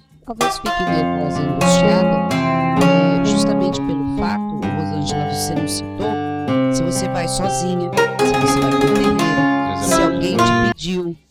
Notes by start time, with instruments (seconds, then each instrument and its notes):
0.41 bouzouki G4
0.66 bouzouki F4
0.87 nylon-string guitar F2
1.35 nylon-string guitar C3
1.60 twelve-string acoustic guitar F3, bouzouki C#4
1.83 nylon-string guitar G#3
2.29 nylon-string guitar C3, twelve-string acoustic guitar E3, bouzouki C4
2.76 nylon-string guitar C#3, twelve-string acoustic guitar F3
2.81 bouzouki C#4
3.25 nylon-string guitar G#3
3.72 nylon-string guitar C#3
4.17 nylon-string guitar G#3
4.62 nylon-string guitar G2
5.09 nylon-string guitar D3
5.56 nylon-string guitar D4
6.02 nylon-string guitar D3
6.48 nylon-string guitar C3
6.95 nylon-string guitar G3
7.44 nylon-string guitar G4
7.92 nylon-string guitar G3, twelve-string acoustic guitar C#4
7.97 bouzouki A#4
8.19 twelve-string acoustic guitar C4, bouzouki G#4
8.25 twelve-string acoustic guitar C4, bouzouki G#4
8.33 twelve-string acoustic guitar C4, bouzouki G#4
8.40 nylon-string guitar C#3, twelve-string acoustic guitar C4, bouzouki G#4
8.48 twelve-string acoustic guitar C4, bouzouki G#4
8.56 twelve-string acoustic guitar C4, bouzouki G#4
8.62 twelve-string acoustic guitar C4, bouzouki G#4
8.70 twelve-string acoustic guitar C4, bouzouki G#4
8.78 twelve-string acoustic guitar C4, bouzouki G#4
8.87 nylon-string guitar G#3, twelve-string acoustic guitar C4, bouzouki G#4
8.94 twelve-string acoustic guitar C4, bouzouki G#4
9.02 twelve-string acoustic guitar C4, bouzouki G#4
9.15 twelve-string acoustic guitar G#3
9.19 bouzouki F4
9.37 nylon-string guitar C#4
9.86 nylon-string guitar F3, twelve-string acoustic guitar G3
9.91 bouzouki E4
10.32 nylon-string guitar A#2, twelve-string acoustic guitar A#3
10.39 bouzouki F4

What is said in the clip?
Talvez fique nervosa e angustiada, é, justamente pelo fato, Rosângela, você não citou, se você vai sozinha, se você vai com o terreiro, se alguém vez. te pediu,